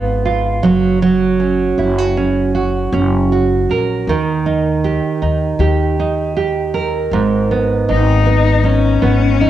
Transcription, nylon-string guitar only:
0.00 0.71 G#2 medium
0.00 0.73 B3 medium
0.00 0.24 F4 medium
0.25 0.72 F4 medium
0.63 1.01 F#3 medium
1.02 4.07 F#3 medium
1.40 2.16 C#4 soft
1.78 1.98 E4 medium
1.98 2.53 F#4 soft
2.17 2.92 C#4 soft
2.55 3.31 F#4 medium
2.93 4.15 C#4 medium
3.32 4.16 F#4 medium
3.71 6.74 A#4 medium
4.09 7.59 D#3 medium
4.46 5.22 D#4 soft
4.84 5.59 G4 soft
5.22 5.99 D#4 soft
5.60 6.35 G4 medium
5.99 7.51 D#4 medium
6.37 7.20 G4 medium
6.74 7.20 A#4 medium
7.13 9.49 G#2 medium
7.51 8.26 B3 medium
7.89 8.63 D#4 medium
8.26 9.01 B3 medium
8.64 9.40 D#4 medium
9.02 9.49 B3 medium
9.41 9.49 D#4 soft

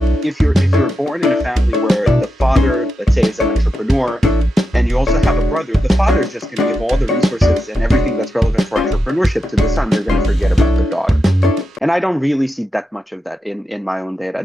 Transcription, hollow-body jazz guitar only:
0.00 0.20 D4 medium
0.00 0.20 E4 loud
0.00 0.20 A4 medium
0.00 0.21 C#5 medium
0.40 muted hollow-body jazz guitar stroke soft
0.56 muted hollow-body jazz guitar stroke soft
0.73 0.88 D4 medium
0.73 0.88 E4 medium
0.73 0.88 A4 medium
0.73 0.88 C#5 medium
0.89 muted hollow-body jazz guitar stroke soft
1.06 muted hollow-body jazz guitar stroke soft
1.23 1.39 D4 medium
1.23 1.39 E4 loud
1.23 1.39 A4 loud
1.23 1.40 D5 loud
1.56 muted hollow-body jazz guitar stroke soft
1.73 1.86 D4 medium
1.73 1.86 E4 medium
1.73 1.85 A4 medium
1.73 1.85 C#5 medium
1.89 muted hollow-body jazz guitar stroke soft
2.06 2.21 D4 medium
2.06 2.22 E4 medium
2.06 2.21 A4 loud
2.06 2.21 D5 medium
2.22 muted hollow-body jazz guitar stroke medium
2.40 muted hollow-body jazz guitar stroke medium
2.56 2.69 C#4 loud
2.56 2.69 D#4 loud
2.56 2.70 G#4 loud
2.56 2.71 C5 loud
2.69 2.87 D4 loud
2.69 2.87 E4 loud
2.69 2.87 A4 loud
2.69 2.88 C#5 loud
3.07 muted hollow-body jazz guitar stroke soft
3.23 muted hollow-body jazz guitar stroke soft
3.40 3.55 D4 medium
3.40 3.56 E4 medium
3.40 3.55 A4 loud
3.40 3.55 C#5 loud
3.56 muted hollow-body jazz guitar stroke soft
3.74 muted hollow-body jazz guitar stroke soft
4.08 muted hollow-body jazz guitar stroke medium
4.24 4.40 D4 medium
4.24 4.40 E4 medium
4.24 4.40 A4 medium
4.24 4.39 C#5 medium
4.40 muted hollow-body jazz guitar stroke soft
4.57 muted hollow-body jazz guitar stroke soft
4.74 muted hollow-body jazz guitar stroke soft
5.07 5.23 D4 medium
5.07 5.22 E4 medium
5.07 5.22 A4 medium
5.07 5.22 C#5 medium
5.24 5.54 G#3 medium
5.24 5.55 D4 loud
5.24 5.55 F#4 loud
5.24 5.55 C#5 loud
5.75 muted hollow-body jazz guitar stroke medium
5.91 muted hollow-body jazz guitar stroke soft
6.08 6.23 G#3 medium
6.08 6.23 D4 medium
6.08 6.23 F#4 medium
6.08 6.22 C#5 loud
6.24 muted hollow-body jazz guitar stroke soft
6.42 muted hollow-body jazz guitar stroke soft
6.58 6.74 G#3 medium
6.58 6.74 D4 medium
6.58 6.74 F#4 loud
6.58 6.75 D5 loud
6.92 muted hollow-body jazz guitar stroke soft
7.09 7.21 G#3 medium
7.09 7.20 D4 medium
7.09 7.20 F#4 medium
7.09 7.20 C#5 medium
7.25 muted hollow-body jazz guitar stroke soft
7.42 7.57 G#3 medium
7.42 7.57 D4 medium
7.42 7.56 F#4 loud
7.42 7.56 D5 medium
7.58 muted hollow-body jazz guitar stroke soft
7.76 muted hollow-body jazz guitar stroke soft
7.91 8.21 G#3 medium
7.91 8.22 D4 loud
7.91 8.22 F#4 loud
7.91 8.22 C#5 loud
8.42 muted hollow-body jazz guitar stroke medium
8.58 muted hollow-body jazz guitar stroke soft
8.76 8.91 G#3 medium
8.76 8.92 D4 medium
8.76 8.92 F#4 loud
8.76 8.92 C#5 medium
8.92 muted hollow-body jazz guitar stroke soft
9.09 muted hollow-body jazz guitar stroke medium
9.43 muted hollow-body jazz guitar stroke soft
9.58 9.74 G#3 medium
9.58 9.74 D4 medium
9.58 9.74 F#4 medium
9.58 9.75 C#5 medium
9.76 muted hollow-body jazz guitar stroke soft
9.91 muted hollow-body jazz guitar stroke soft
10.10 10.24 G#3 medium
10.10 10.25 D4 medium
10.10 10.26 F#4 medium
10.10 10.26 C#5 loud
10.26 muted hollow-body jazz guitar stroke soft
10.43 muted hollow-body jazz guitar stroke soft
10.58 10.89 D4 medium
10.58 10.89 E4 loud
10.58 10.89 A4 loud
10.58 10.90 C#5 loud
11.10 muted hollow-body jazz guitar stroke soft
11.26 muted hollow-body jazz guitar stroke soft
11.43 11.58 D4 medium
11.43 11.58 E4 medium
11.43 11.57 A4 medium
11.43 11.57 C#5 medium
11.60 muted hollow-body jazz guitar stroke soft

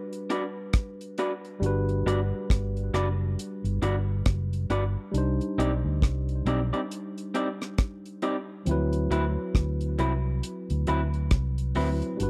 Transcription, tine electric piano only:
0.00 1.57 G3 medium
0.00 1.58 D4 medium
0.00 1.59 F#4 medium
0.00 1.60 B4 medium
1.60 5.09 G3 medium
1.60 5.10 D4 medium
1.64 5.11 F#4 medium
1.64 5.12 B4 medium
5.12 8.61 G3 medium
5.12 8.63 D4 medium
5.16 8.63 D#4 medium
5.16 8.65 C5 medium
8.65 8.74 F3 medium
8.65 11.71 C4 medium
8.65 11.73 E4 medium
8.71 11.74 F#3 medium
8.71 11.74 B4 medium
11.75 12.19 F#3 medium
11.75 12.20 C4 medium
11.75 12.20 E4 medium
11.75 12.21 B4 medium
12.17 12.30 G3 medium
12.17 12.30 D4 medium
12.21 12.30 F#4 medium
12.21 12.30 B4 medium

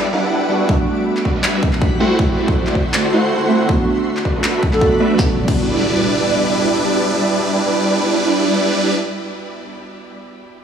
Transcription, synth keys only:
0.00 0.47 G3 medium
0.00 0.48 B3 medium
0.00 0.48 D4 medium
0.00 0.49 F#4 loud
0.49 0.66 G3 medium
0.49 0.67 B3 medium
0.49 0.67 D4 medium
0.49 0.67 F#4 medium
0.67 1.97 A3 medium
0.67 1.98 B3 medium
0.67 1.98 D4 medium
0.67 1.99 F#4 loud
1.99 2.16 A3 medium
1.99 2.17 C4 medium
1.99 2.17 E4 medium
1.99 2.17 F#4 loud
2.17 3.47 A3 medium
2.17 3.48 C4 medium
2.17 3.48 E4 medium
2.21 3.49 F#4 loud
3.49 3.65 A3 medium
3.49 3.67 C4 medium
3.49 3.67 E4 medium
3.49 3.67 F#4 medium
3.67 4.70 A3 medium
3.67 4.71 B3 medium
3.67 4.71 D4 medium
3.71 4.72 F#4 loud
4.72 4.79 A3 medium
4.72 4.79 B3 medium
4.72 4.80 D4 medium
4.72 4.80 A4 medium
4.80 5.16 A3 medium
4.80 5.17 B3 medium
4.80 5.17 D4 medium
4.80 5.17 F#4 medium
5.16 5.28 G3 medium
5.16 5.29 B3 medium
5.20 5.30 D4 medium
5.20 5.32 F#4 medium
5.45 9.63 G3 medium
5.45 9.64 B3 medium
5.45 9.65 D4 medium
5.51 9.66 F#4 medium

